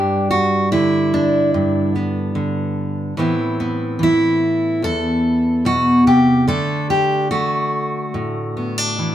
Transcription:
Already playing: G2 D4 G4
0.31 F#4
0.72 D3 E4
1.14 D4
1.54 G2
1.96 B3
2.35 D3
3.17 A2 E3 B3 C4 E4
3.60 B3
3.99 E3 E4
4.82 E2 A4
5.65 B2 F#4
6.07 C3 G4
6.47 D3 A3 D4 A4
6.90 G4
7.31 A3 F#4
8.14 A2
8.57 B3
8.78 D4
8.99 E3

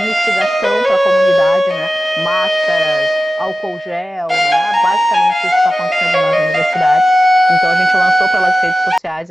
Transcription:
Already playing: F5
0.41 D#5
0.64 B4
0.85 C#5
1.70 D#5
4.31 F5
4.52 G#5
4.73 A#5
5.14 G#5
5.32 F5
5.52 F#5
5.73 D#5
5.92 F5
6.13 C#5
6.33 D#5
6.54 F5
6.73 F#5
8.93 A#5

